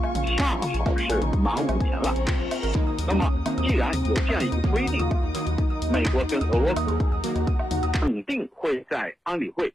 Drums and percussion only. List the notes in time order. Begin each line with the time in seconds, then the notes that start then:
0.03 low woodblock
0.15 open hi-hat, mid tom
0.27 closed hi-hat
0.39 kick, clap, closed hi-hat
0.62 open hi-hat, mid tom
0.74 closed hi-hat
0.86 kick, closed hi-hat, low woodblock
0.98 open hi-hat
1.10 open hi-hat
1.22 closed hi-hat, mid tom
1.33 kick, closed hi-hat
1.57 open hi-hat
1.69 closed hi-hat, low woodblock
1.80 kick, closed hi-hat
2.04 open hi-hat
2.16 closed hi-hat
2.28 kick, clap, closed hi-hat, mid tom
2.51 open hi-hat, low woodblock
2.63 closed hi-hat
2.75 kick, closed hi-hat
2.99 open hi-hat
3.10 closed hi-hat
3.22 kick, closed hi-hat
3.46 open hi-hat, low woodblock
3.58 closed hi-hat
3.69 kick, closed hi-hat
3.93 open hi-hat, mid tom
4.05 closed hi-hat
4.17 kick, clap, closed hi-hat
4.29 low woodblock
4.40 open hi-hat, mid tom
4.52 closed hi-hat
4.64 kick, closed hi-hat
4.76 open hi-hat
4.87 open hi-hat
4.99 closed hi-hat, mid tom
5.11 kick, closed hi-hat, low woodblock
5.35 open hi-hat
5.47 closed hi-hat
5.58 kick, closed hi-hat
5.82 open hi-hat
5.94 closed hi-hat, low woodblock
6.06 kick, clap, closed hi-hat, mid tom
6.29 open hi-hat
6.41 closed hi-hat
6.53 kick, closed hi-hat
6.76 open hi-hat, low woodblock
6.88 closed hi-hat
7.00 kick, closed hi-hat
7.24 open hi-hat
7.36 closed hi-hat
7.47 kick, closed hi-hat
7.59 low woodblock
7.71 open hi-hat, mid tom
7.83 closed hi-hat
7.95 kick, clap, closed hi-hat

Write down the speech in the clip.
恰好是满五年了。那么，既然有这样一个规定，美国跟俄罗斯。肯定会在安理会